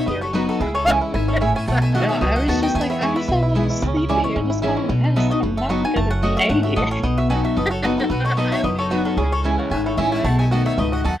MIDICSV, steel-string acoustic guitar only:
0, 0, Header, 1, 2, 480
1, 0, Start_track
1, 0, Tempo, 267618
1, 1098, Time_signature, 4, 2, 24, 8
1, 20069, End_track
2, 0, Start_track
2, 0, Title_t, "Steel-string acoustic guitar"
2, 0, Program_c, 0, 25
2, 130, Note_on_c, 0, 42, 87
2, 596, Note_on_c, 0, 54, 96
2, 609, Note_on_c, 0, 59, 98
2, 620, Note_on_c, 0, 63, 109
2, 628, Note_on_c, 0, 66, 110
2, 1050, Note_off_c, 0, 42, 0
2, 1065, Note_off_c, 0, 54, 0
2, 1072, Note_off_c, 0, 59, 0
2, 1077, Note_off_c, 0, 63, 0
2, 1081, Note_off_c, 0, 66, 0
2, 1084, Note_on_c, 0, 49, 98
2, 1557, Note_on_c, 0, 52, 80
2, 1567, Note_on_c, 0, 56, 83
2, 1577, Note_on_c, 0, 61, 88
2, 1590, Note_on_c, 0, 64, 90
2, 2007, Note_off_c, 0, 49, 0
2, 2026, Note_off_c, 0, 52, 0
2, 2031, Note_off_c, 0, 56, 0
2, 2036, Note_off_c, 0, 61, 0
2, 2042, Note_off_c, 0, 64, 0
2, 2044, Note_on_c, 0, 51, 92
2, 2510, Note_off_c, 0, 51, 0
2, 2541, Note_on_c, 0, 45, 103
2, 2998, Note_off_c, 0, 45, 0
2, 3016, Note_on_c, 0, 47, 96
2, 3480, Note_on_c, 0, 51, 77
2, 3492, Note_on_c, 0, 57, 83
2, 3505, Note_on_c, 0, 59, 84
2, 3513, Note_on_c, 0, 66, 96
2, 3934, Note_off_c, 0, 47, 0
2, 3948, Note_off_c, 0, 51, 0
2, 3954, Note_off_c, 0, 57, 0
2, 3960, Note_off_c, 0, 59, 0
2, 3964, Note_off_c, 0, 66, 0
2, 3966, Note_on_c, 0, 42, 85
2, 4443, Note_on_c, 0, 51, 88
2, 4456, Note_on_c, 0, 57, 96
2, 4469, Note_on_c, 0, 59, 103
2, 4477, Note_on_c, 0, 66, 107
2, 4889, Note_off_c, 0, 42, 0
2, 4910, Note_off_c, 0, 51, 0
2, 4916, Note_off_c, 0, 57, 0
2, 4923, Note_off_c, 0, 59, 0
2, 4927, Note_off_c, 0, 66, 0
2, 4936, Note_on_c, 0, 40, 90
2, 5402, Note_on_c, 0, 52, 87
2, 5413, Note_on_c, 0, 56, 85
2, 5426, Note_on_c, 0, 59, 92
2, 5438, Note_on_c, 0, 64, 101
2, 5854, Note_off_c, 0, 40, 0
2, 5869, Note_off_c, 0, 52, 0
2, 5875, Note_off_c, 0, 56, 0
2, 5881, Note_off_c, 0, 59, 0
2, 5887, Note_off_c, 0, 64, 0
2, 5898, Note_on_c, 0, 47, 88
2, 6367, Note_on_c, 0, 52, 85
2, 6379, Note_on_c, 0, 56, 96
2, 6389, Note_on_c, 0, 59, 100
2, 6397, Note_on_c, 0, 64, 113
2, 6816, Note_off_c, 0, 47, 0
2, 6831, Note_off_c, 0, 52, 0
2, 6838, Note_off_c, 0, 56, 0
2, 6843, Note_off_c, 0, 59, 0
2, 6847, Note_off_c, 0, 64, 0
2, 6853, Note_on_c, 0, 49, 97
2, 7329, Note_on_c, 0, 52, 77
2, 7344, Note_on_c, 0, 56, 79
2, 7356, Note_on_c, 0, 61, 85
2, 7367, Note_on_c, 0, 64, 86
2, 7773, Note_off_c, 0, 49, 0
2, 7793, Note_off_c, 0, 52, 0
2, 7801, Note_off_c, 0, 56, 0
2, 7806, Note_off_c, 0, 61, 0
2, 7812, Note_off_c, 0, 64, 0
2, 7818, Note_on_c, 0, 44, 89
2, 8291, Note_on_c, 0, 52, 96
2, 8306, Note_on_c, 0, 56, 95
2, 8310, Note_on_c, 0, 61, 112
2, 8328, Note_on_c, 0, 64, 96
2, 8736, Note_off_c, 0, 44, 0
2, 8754, Note_off_c, 0, 52, 0
2, 8761, Note_off_c, 0, 56, 0
2, 8764, Note_off_c, 0, 61, 0
2, 8772, Note_off_c, 0, 64, 0
2, 8782, Note_on_c, 0, 47, 101
2, 9260, Note_on_c, 0, 54, 88
2, 9273, Note_on_c, 0, 59, 89
2, 9284, Note_on_c, 0, 63, 84
2, 9295, Note_on_c, 0, 66, 97
2, 9501, Note_off_c, 0, 66, 0
2, 9509, Note_off_c, 0, 54, 0
2, 9516, Note_off_c, 0, 59, 0
2, 9521, Note_off_c, 0, 63, 0
2, 9523, Note_on_c, 0, 66, 62
2, 9553, Note_on_c, 0, 63, 56
2, 9697, Note_off_c, 0, 47, 0
2, 9734, Note_off_c, 0, 66, 0
2, 9748, Note_off_c, 0, 63, 0
2, 9748, Note_on_c, 0, 42, 94
2, 10206, Note_on_c, 0, 54, 98
2, 10220, Note_on_c, 0, 59, 98
2, 10227, Note_on_c, 0, 63, 101
2, 10245, Note_on_c, 0, 66, 108
2, 10450, Note_off_c, 0, 66, 0
2, 10462, Note_off_c, 0, 54, 0
2, 10469, Note_off_c, 0, 59, 0
2, 10472, Note_on_c, 0, 66, 59
2, 10473, Note_off_c, 0, 63, 0
2, 10509, Note_on_c, 0, 63, 51
2, 10660, Note_off_c, 0, 42, 0
2, 10688, Note_off_c, 0, 66, 0
2, 10694, Note_on_c, 0, 42, 98
2, 10706, Note_off_c, 0, 63, 0
2, 11162, Note_on_c, 0, 54, 86
2, 11173, Note_on_c, 0, 57, 88
2, 11191, Note_on_c, 0, 61, 90
2, 11198, Note_on_c, 0, 66, 92
2, 11614, Note_off_c, 0, 42, 0
2, 11630, Note_off_c, 0, 54, 0
2, 11635, Note_off_c, 0, 57, 0
2, 11644, Note_off_c, 0, 61, 0
2, 11647, Note_off_c, 0, 66, 0
2, 11657, Note_on_c, 0, 44, 92
2, 12117, Note_off_c, 0, 44, 0
2, 12132, Note_on_c, 0, 45, 98
2, 12594, Note_off_c, 0, 45, 0
2, 12618, Note_on_c, 0, 47, 97
2, 13089, Note_on_c, 0, 54, 76
2, 13106, Note_on_c, 0, 59, 81
2, 13116, Note_on_c, 0, 63, 100
2, 13121, Note_on_c, 0, 66, 98
2, 13535, Note_off_c, 0, 47, 0
2, 13553, Note_off_c, 0, 54, 0
2, 13561, Note_off_c, 0, 59, 0
2, 13566, Note_off_c, 0, 63, 0
2, 13569, Note_off_c, 0, 66, 0
2, 13577, Note_on_c, 0, 42, 91
2, 14049, Note_on_c, 0, 54, 91
2, 14065, Note_on_c, 0, 59, 97
2, 14075, Note_on_c, 0, 63, 97
2, 14084, Note_on_c, 0, 66, 97
2, 14290, Note_off_c, 0, 66, 0
2, 14303, Note_off_c, 0, 54, 0
2, 14311, Note_on_c, 0, 66, 65
2, 14312, Note_off_c, 0, 59, 0
2, 14317, Note_off_c, 0, 63, 0
2, 14346, Note_on_c, 0, 63, 50
2, 14495, Note_off_c, 0, 42, 0
2, 14527, Note_off_c, 0, 66, 0
2, 14545, Note_off_c, 0, 63, 0
2, 14545, Note_on_c, 0, 47, 96
2, 15009, Note_on_c, 0, 54, 77
2, 15022, Note_on_c, 0, 59, 89
2, 15030, Note_on_c, 0, 63, 91
2, 15044, Note_on_c, 0, 66, 89
2, 15459, Note_off_c, 0, 47, 0
2, 15473, Note_off_c, 0, 54, 0
2, 15479, Note_off_c, 0, 59, 0
2, 15483, Note_off_c, 0, 63, 0
2, 15490, Note_off_c, 0, 66, 0
2, 15498, Note_on_c, 0, 42, 95
2, 15965, Note_on_c, 0, 54, 91
2, 15983, Note_on_c, 0, 59, 108
2, 15992, Note_on_c, 0, 63, 93
2, 16007, Note_on_c, 0, 66, 98
2, 16415, Note_off_c, 0, 42, 0
2, 16430, Note_off_c, 0, 54, 0
2, 16440, Note_off_c, 0, 59, 0
2, 16444, Note_off_c, 0, 63, 0
2, 16452, Note_off_c, 0, 66, 0
2, 16462, Note_on_c, 0, 49, 97
2, 16925, Note_on_c, 0, 52, 76
2, 16940, Note_on_c, 0, 56, 82
2, 16953, Note_on_c, 0, 61, 90
2, 16963, Note_on_c, 0, 64, 98
2, 17377, Note_off_c, 0, 49, 0
2, 17390, Note_off_c, 0, 52, 0
2, 17398, Note_off_c, 0, 56, 0
2, 17405, Note_off_c, 0, 61, 0
2, 17409, Note_off_c, 0, 64, 0
2, 17424, Note_on_c, 0, 44, 92
2, 17888, Note_on_c, 0, 52, 97
2, 17901, Note_on_c, 0, 56, 94
2, 17911, Note_on_c, 0, 61, 100
2, 17922, Note_on_c, 0, 64, 116
2, 18337, Note_off_c, 0, 44, 0
2, 18351, Note_off_c, 0, 52, 0
2, 18358, Note_off_c, 0, 56, 0
2, 18363, Note_off_c, 0, 61, 0
2, 18369, Note_off_c, 0, 64, 0
2, 18384, Note_on_c, 0, 47, 104
2, 18858, Note_on_c, 0, 51, 82
2, 18872, Note_on_c, 0, 57, 92
2, 18882, Note_on_c, 0, 59, 93
2, 18890, Note_on_c, 0, 66, 102
2, 19297, Note_off_c, 0, 47, 0
2, 19316, Note_off_c, 0, 51, 0
2, 19324, Note_off_c, 0, 57, 0
2, 19329, Note_off_c, 0, 59, 0
2, 19332, Note_off_c, 0, 66, 0
2, 19338, Note_on_c, 0, 44, 92
2, 19797, Note_off_c, 0, 44, 0
2, 19820, Note_on_c, 0, 42, 93
2, 20069, Note_off_c, 0, 42, 0
2, 20069, End_track
0, 0, End_of_file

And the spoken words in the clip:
carry you in your apartment. So No, I was just like, I'm just a little sleepy. I just want to rest. I'm not going to stay here. I don't even remember that. Like,